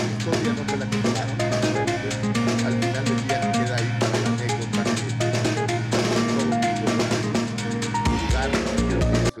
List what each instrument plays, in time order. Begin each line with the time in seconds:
Already playing: analog synth pad A#2 G#3 C#4 D#4
0.09 shaker
0.20 ride, shaker
0.32 snare, ride, shaker
0.44 clean electric guitar A#3, analog synth pad C5, ride, shaker
0.57 shaker
0.68 clean electric guitar G#4, ride, shaker
0.80 shaker
0.92 clean electric guitar G#3, ride, shaker
1.04 clean electric guitar A#3, snare, shaker
1.15 ride, shaker
1.28 shaker
1.39 clean electric guitar F4, synth pluck D#5, ride, shaker
1.51 synth pluck D#5, snare, shaker
1.62 clean electric guitar D#4, snare, ride, shaker
1.75 clean electric guitar G#4, shaker
1.87 clean electric guitar F4, ride, shaker
2.10 ride, shaker
2.23 clean electric guitar G#3, shaker
2.35 clean electric guitar A#3, ride, shaker
2.47 snare, shaker
2.58 ride, shaker
2.71 shaker
2.82 clean electric guitar F4, ride, shaker
2.94 ride, shaker
3.06 clean electric guitar A#3, ride, shaker
3.18 ride, shaker
3.29 synth pluck F5, ride, shaker
3.42 clean electric guitar G#3, synth pluck F5, ride, shaker
3.54 clean electric guitar A#3, ride, shaker
3.66 shaker
3.78 ride, shaker
4.01 snare, ride, shaker
4.13 snare, ride, shaker
4.25 clean electric guitar A#3, analog synth pad D#4, ride, shaker
4.38 shaker
4.49 clean electric guitar G#4, ride, shaker
4.62 shaker
4.73 clean electric guitar G#3, ride, shaker
4.85 clean electric guitar A#3, snare, shaker
4.97 ride, shaker
5.09 shaker
5.20 clean electric guitar F4, synth pluck D#5, ride, shaker
5.33 snare, shaker
5.44 clean electric guitar D#4, snare, ride, shaker
5.57 clean electric guitar G#4, shaker
5.68 clean electric guitar F4, ride, shaker
5.92 snare, ride, shaker
5.98 snare, ride
6.04 clean electric guitar G#3, snare, ride, shaker
6.11 snare, ride
6.16 clean electric guitar A#3, snare, ride, shaker
6.28 snare, shaker
6.39 ride, shaker
6.52 synth pluck F5, shaker
6.62 clean electric guitar F4, synth pluck F5, ride, shaker
6.76 ride, shaker
6.87 clean electric guitar A#3, snare, ride, shaker
6.99 snare, ride, shaker
7.11 snare, ride, swell, shaker
7.22 clean electric guitar G#3, ride, shaker
7.35 clean electric guitar A#3, snare, ride, shaker
7.47 shaker
7.58 ride, shaker
7.71 shaker
7.82 ride, shaker
7.94 synth pluck A#5, shaker
8.05 detuned saw bass A#1, analog synth pad A#3 G#4 C5 C#5, clean electric guitar A#3, synth pluck A#5, kick, crash, ride, impact, shaker
8.19 shaker
8.29 kick, ride, shaker
8.42 shaker
8.54 snare, clap, ride, shaker
8.65 snare, shaker
8.77 detuned saw bass A#1, clean electric guitar A#3, ride, shaker
8.89 clean electric guitar C#4, shaker
9.01 synth pluck D#5, kick, ride, shaker
9.13 synth pluck D#5, snare, shaker
9.25 clean electric guitar A#3, snare, ride, shaker